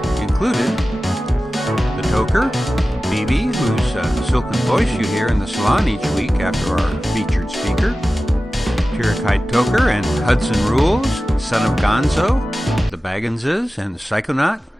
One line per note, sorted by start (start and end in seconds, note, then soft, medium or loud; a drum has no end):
0.00 0.21 B1 loud
0.00 0.25 D3 medium
0.00 0.26 A3 medium
0.00 0.26 B3 medium
0.00 0.26 C#4 medium
0.00 0.26 F#4 loud
0.00 kick medium
0.00 open hi-hat medium
0.00 low conga medium
0.17 closed hi-hat medium
0.27 0.38 B1 medium
0.27 1.00 D3 medium
0.27 1.00 A3 medium
0.27 1.01 B3 medium
0.27 1.01 C#4 medium
0.27 1.01 A4 medium
0.27 kick loud
0.27 closed hi-hat medium
0.27 muted conga soft
0.54 0.63 B2 medium
0.54 open hi-hat loud
0.66 0.75 A2 medium
0.66 snare soft
0.66 closed hi-hat medium
0.66 muted conga medium
0.78 kick loud
0.78 snare loud
0.78 closed hi-hat medium
0.92 high conga medium
1.03 1.13 F#2 medium
1.03 1.50 D3 medium
1.03 1.50 A3 medium
1.03 1.51 B3 medium
1.03 1.51 C#4 medium
1.03 1.51 G#4 medium
1.03 open hi-hat medium
1.17 closed hi-hat medium
1.17 muted conga medium
1.28 1.38 B1 loud
1.28 kick loud
1.28 closed hi-hat medium
1.52 2.25 D3 medium
1.52 2.25 A3 medium
1.52 2.26 B3 medium
1.52 2.26 C#4 medium
1.52 2.26 F#4 loud
1.52 open hi-hat medium
1.52 muted conga medium
1.67 1.75 A2 medium
1.67 closed hi-hat medium
1.78 1.88 B2 loud
1.78 kick loud
1.78 snare loud
1.78 closed hi-hat medium
2.03 2.21 B1 loud
2.03 open hi-hat medium
2.03 muted conga soft
2.03 low conga medium
2.17 closed hi-hat medium
2.28 2.38 A1 loud
2.28 3.00 D3 medium
2.28 3.01 A3 medium
2.28 3.01 B3 medium
2.28 3.01 C#4 medium
2.28 3.01 A4 medium
2.28 kick loud
2.28 closed hi-hat medium
2.42 muted conga medium
2.42 high conga medium
2.53 2.63 B2 medium
2.53 open hi-hat medium
2.67 2.98 B1 medium
2.67 closed hi-hat medium
2.78 kick loud
2.78 snare loud
2.78 closed hi-hat medium
2.92 muted conga soft
3.03 3.13 F#2 medium
3.03 3.50 D3 medium
3.03 3.50 A3 medium
3.03 3.51 B3 medium
3.03 3.51 C#4 medium
3.03 3.51 G#4 medium
3.03 open hi-hat medium
3.17 closed hi-hat medium
3.28 3.38 B1 loud
3.28 kick loud
3.28 closed hi-hat medium
3.28 muted conga medium
3.52 4.25 D3 medium
3.52 4.25 A3 medium
3.52 4.26 B3 medium
3.52 4.26 C#4 medium
3.52 4.26 F#4 loud
3.52 open hi-hat loud
3.52 high conga medium
3.67 3.75 A2 loud
3.67 closed hi-hat medium
3.78 3.88 B2 loud
3.78 kick loud
3.78 snare loud
3.78 closed hi-hat medium
3.78 muted conga soft
4.03 4.21 B1 loud
4.03 kick medium
4.03 open hi-hat medium
4.03 low conga medium
4.17 closed hi-hat medium
4.17 muted conga medium
4.27 4.38 B1 medium
4.27 5.00 D3 medium
4.27 5.00 A3 medium
4.27 5.01 B3 medium
4.27 5.01 C#4 medium
4.27 5.01 A4 medium
4.27 kick loud
4.27 closed hi-hat medium
4.53 4.94 B2 medium
4.53 open hi-hat loud
4.53 high conga medium
4.66 snare soft
4.66 closed hi-hat medium
4.66 muted conga soft
4.66 high conga medium
4.78 kick loud
4.78 snare loud
4.78 closed hi-hat medium
4.92 5.00 F#2 medium
4.92 high conga medium
5.03 5.51 E3 medium
5.03 5.51 A3 medium
5.03 5.51 B3 medium
5.03 5.51 D4 medium
5.03 5.51 A4 medium
5.03 open hi-hat medium
5.03 muted conga medium
5.17 closed hi-hat medium
5.28 5.38 D2 medium
5.28 kick loud
5.28 closed hi-hat medium
5.53 6.25 E3 medium
5.53 6.26 A3 medium
5.53 6.26 B3 medium
5.53 6.26 D4 medium
5.53 6.26 F#4 loud
5.53 open hi-hat loud
5.67 5.75 B1 medium
5.67 closed hi-hat medium
5.67 muted conga medium
5.78 5.88 D1 loud
5.78 kick loud
5.78 snare loud
5.78 closed hi-hat soft
6.03 6.21 D2 loud
6.03 open hi-hat medium
6.03 muted conga medium
6.03 low conga medium
6.17 closed hi-hat medium
6.28 6.38 B1 loud
6.28 7.01 E3 medium
6.28 7.01 A3 medium
6.28 7.01 B3 medium
6.28 7.01 D4 medium
6.28 7.01 B4 medium
6.28 kick loud
6.28 closed hi-hat medium
6.42 high conga medium
6.53 6.63 D1 medium
6.53 open hi-hat loud
6.53 muted conga soft
6.67 6.98 D2 medium
6.67 closed hi-hat medium
6.78 kick loud
6.78 snare loud
6.78 closed hi-hat medium
6.92 muted conga medium
7.03 7.13 A1 loud
7.03 7.50 E3 medium
7.03 7.51 A3 medium
7.03 7.51 B3 medium
7.03 7.51 D4 medium
7.03 7.51 A4 medium
7.03 open hi-hat medium
7.17 closed hi-hat medium
7.29 7.38 D2 medium
7.29 kick loud
7.29 closed hi-hat soft
7.42 muted conga soft
7.53 8.25 E3 medium
7.53 8.26 A3 medium
7.53 8.26 B3 medium
7.53 8.26 D4 medium
7.53 8.26 F#4 loud
7.53 open hi-hat loud
7.67 7.75 B1 medium
7.67 closed hi-hat medium
7.78 7.88 D1 loud
7.78 kick loud
7.78 snare loud
7.78 closed hi-hat soft
7.78 muted conga medium
8.03 8.21 D2 loud
8.03 kick medium
8.03 open hi-hat medium
8.03 low conga loud
8.17 closed hi-hat medium
8.28 8.38 D2 medium
8.28 9.00 E3 medium
8.28 9.01 A3 medium
8.28 9.01 B3 medium
8.28 9.01 D4 medium
8.28 9.01 B4 medium
8.28 kick loud
8.28 closed hi-hat medium
8.28 muted conga soft
8.53 8.62 D1 medium
8.53 open hi-hat loud
8.66 8.75 B1 medium
8.66 snare soft
8.66 closed hi-hat medium
8.66 muted conga medium
8.78 kick loud
8.78 snare loud
8.78 closed hi-hat medium
8.92 high conga medium
9.03 9.12 A1 medium
9.03 9.51 E3 medium
9.03 9.51 A3 medium
9.03 9.51 B3 medium
9.03 9.51 D4 medium
9.03 9.51 A4 medium
9.03 open hi-hat loud
9.16 closed hi-hat medium
9.16 muted conga medium
9.28 9.38 D2 loud
9.28 kick loud
9.28 closed hi-hat soft
9.52 10.25 E3 medium
9.52 10.25 A3 medium
9.52 10.26 B3 medium
9.52 10.26 D4 medium
9.52 10.26 F#4 loud
9.52 open hi-hat loud
9.52 muted conga medium
9.67 9.75 B1 loud
9.67 closed hi-hat medium
9.78 9.88 D1 loud
9.78 kick loud
9.78 snare loud
9.78 closed hi-hat soft
10.03 10.21 D2 loud
10.03 open hi-hat medium
10.03 muted conga soft
10.03 low conga medium
10.17 closed hi-hat medium
10.27 10.38 B1 loud
10.27 11.00 E3 medium
10.27 11.00 A3 medium
10.27 11.00 B3 medium
10.27 11.01 D4 medium
10.27 11.01 B4 medium
10.27 kick loud
10.27 closed hi-hat medium
10.41 muted conga medium
10.41 high conga loud
10.53 10.63 D1 medium
10.53 open hi-hat loud
10.67 10.98 D2 medium
10.67 closed hi-hat medium
10.78 kick loud
10.78 snare loud
10.78 closed hi-hat soft
10.92 muted conga soft
11.03 11.13 A1 loud
11.03 11.50 E3 medium
11.03 11.51 A3 medium
11.03 11.51 B3 medium
11.03 11.51 D4 medium
11.03 11.51 A4 medium
11.03 open hi-hat loud
11.17 closed hi-hat medium
11.28 11.38 D2 loud
11.28 kick loud
11.28 closed hi-hat soft
11.28 muted conga medium
11.52 12.25 E3 loud
11.52 12.25 A3 medium
11.52 12.26 B3 medium
11.52 12.26 D4 medium
11.52 12.26 F#4 loud
11.52 open hi-hat loud
11.67 11.75 B1 loud
11.67 closed hi-hat medium
11.78 11.88 D1 loud
11.78 kick loud
11.78 snare loud
11.78 closed hi-hat soft
11.78 muted conga soft
12.03 12.21 D2 loud
12.03 kick medium
12.03 open hi-hat medium
12.03 low conga medium
12.16 closed hi-hat medium
12.16 muted conga medium
12.28 12.64 E3 medium
12.28 12.64 A3 medium
12.28 12.64 B3 medium
12.28 12.64 D4 medium
12.28 12.65 B4 medium
12.28 kick loud
12.28 closed hi-hat soft
12.53 open hi-hat loud
12.66 12.90 A1 medium
12.66 12.74 E3 medium
12.66 12.74 A3 medium
12.66 12.74 B3 medium
12.66 12.74 D4 medium
12.66 12.74 A4 loud
12.66 snare soft
12.66 closed hi-hat medium
12.66 muted conga soft
12.78 kick loud
12.78 snare loud
12.78 closed hi-hat medium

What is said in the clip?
included the Toker, BB, whose uh, silken voice you hear in the salon each week after our featured speaker, Tirakite Toker and Hudson Rules, Son of Gonzo, the Bagginses and the Psychonaut,